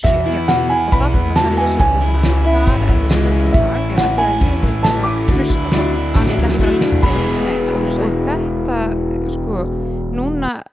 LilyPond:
<<
  \new Staff \with { instrumentName = "Grand piano" } { \time 4/4 \key e \mixolydian \tempo 4 = 137 e''4 fis''8 gis''8 b''4 a''8 gis''8 | gis''4. e''4 r4. | e''4 fis''8 gis''4. a''8 d'''8~ | d'''2. r4 |
b''1~ | b''1 | }
  \new Staff \with { instrumentName = "Overdriven electric guitar" } { \time 4/4 \key e \mixolydian e,8 e'8 b8 e'8 b8 e8 gis8 b8 | cis8 e'8 cis'8 e'8 cis'8 e8 gis8 cis'8 | a,8 e'8 cis'8 e'8 cis'8 e8 a8 cis'8 | d8 e'8 d'8 e'8 d'8 fis8 a8 d'8 |
<e, b, e gis b gis'>1~ | <e, b, e gis b gis'>1 | }
  \new Staff \with { instrumentName = "Steel-string acoustic guitar" } { \time 4/4 \key e \mixolydian <e, b, e gis b e'>8 <e gis b e'>8 <e, b, e gis b e'>8 <e gis b e'>8 <e gis b e'>8 <e gis b e'>8 <e, b, e gis b e'>4 | <cis e gis cis' e'>8 <gis cis' e'>8 <cis e gis cis' e'>8 <gis cis' e'>8 <e gis cis' e'>8 <gis cis' e'>8 <cis e gis cis' e'>4 | <a, e a cis' e'>8 <a cis' e'>8 <a, e a cis' e'>8 <a cis' e'>8 <e a cis' e'>8 <a cis' e'>8 <a, e a cis' e'>4 | <d fis a d' e'>8 <a d' e'>8 <d fis a d' e'>8 <a d' e'>8 <fis a d' e'>8 <a d' e'>8 <d fis a d' e'>4 |
<e, b, e gis b e'>1~ | <e, b, e gis b e'>1 | }
  \new Staff \with { instrumentName = "Upright bass" } { \clef bass \time 4/4 \key e \mixolydian e,2 b,,8 e,4. | cis,2 gis,,8 cis,4. | a,,2 e,8 a,,4. | d,2 a,,8 d,4. |
e,,1~ | e,,1 | }
  \new DrumStaff \with { instrumentName = "Drums" } \drummode { \time 4/4 <hh bd>4 <hh sn>4 <hh bd>8 bd8 <hh sn>8. sn16 | <hh bd>4 <hh sn>4 <hh bd>8 bd8 <hh sn>4 | <hh bd>4 <hh sn>4 <hh bd>8 bd8 <hh sn>4 | <hh bd>8 bd8 <hh sn>4 <bd tommh>16 sn8 sn16 bd8 sn16 tomfh16 |
<cymc bd>4 r4 r4 r4 | r4 r4 r4 r4 | }
>>